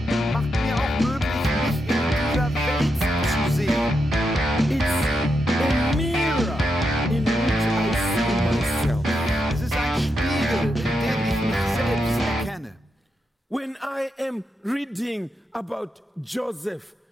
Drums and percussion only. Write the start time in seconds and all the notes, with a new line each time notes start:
0.10 snare, crash
0.54 kick, crash
0.77 kick
0.99 snare, crash
1.22 kick
1.45 kick, crash
1.89 snare, crash
2.12 kick
2.34 kick, crash
2.80 snare, crash
3.02 kick
3.24 kick, crash
3.68 snare, crash
4.14 kick, crash
4.36 kick
4.58 snare, crash
4.81 kick
5.03 kick, crash
5.48 snare, crash
5.71 kick
5.93 kick, crash
6.38 snare, crash
6.60 kick
6.82 kick, crash
7.26 snare, crash
7.49 kick
7.70 crash
7.93 kick
8.17 snare
8.28 snare
8.39 mid tom
8.51 snare
8.61 kick, open hi-hat
8.83 kick, open hi-hat
9.06 snare, open hi-hat
9.29 kick, open hi-hat
9.51 kick, open hi-hat
9.74 kick, open hi-hat
9.96 snare, open hi-hat
10.18 kick, open hi-hat
10.41 snare
10.53 snare
10.75 snare
10.86 high tom
11.08 high tom
11.19 mid tom
11.31 kick
11.42 mid tom
11.54 mid tom
11.76 mid tom
11.87 floor tom
11.98 floor tom
12.09 floor tom
12.20 snare, floor tom, crash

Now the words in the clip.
macht mir auch möglich, mich in dieser Welt zu sehen. It's a mirror in which I see myself. Es ist ein Spiegel, in dem ich mich selbst erkenne. When I am reading about Joseph